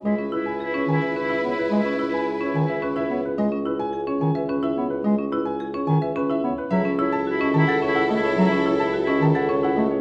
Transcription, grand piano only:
X:1
M:3/4
L:1/16
Q:1/4=108
K:C#m
V:1 name="Grand piano"
d z B g z c g e B e c B | d z B g z c g e B e c B | d z B g z c g e B e c B | d z B g z c g e B e c B |
e z c a z d a f c f d c | e z c a z d a f c f d c |]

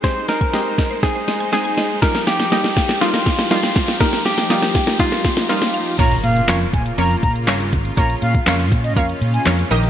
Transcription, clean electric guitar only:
X:1
M:4/4
L:1/8
Q:1/4=121
K:Bbdor
V:1 name="Clean electric guitar"
c B3 A2 A2 | B G3 F2 F2 | B G3 F2 F2 | z8 |
z8 |]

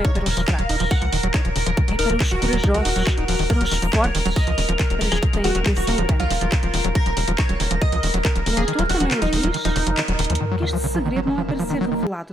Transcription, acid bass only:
X:1
M:4/4
L:1/16
Q:1/4=139
K:Ebm
V:1 name="Acid bass" clef=bass
E F, D, F, E, G, E F, D, F, E, G, E F, D, F, | E, G, E F, D, F, E, G, E F, E G, E, E F, E, | E, G, E, F, D, F, E, G, E, F, D, F, E, G, E, F, | D, F, E, G, E, F, D, F, E, G, E, F, D, F, E, G, |
E, F, D, F, E, G, E, F, D, F, E, G, E, F, D, F, | E, G, E, F, D, F, E, G, E, F, D, F, E, G, E, F, | E, G, E, F, D, F, E, G, E, F, D, F, E, G, E, F, |]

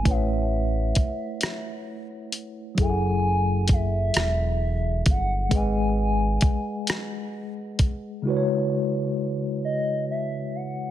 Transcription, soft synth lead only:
X:1
M:6/8
L:1/8
Q:3/8=44
K:C#m
V:1 name="Soft synth lead"
e4- e z | g2 e3 f | g3 z3 | z3 d e f |]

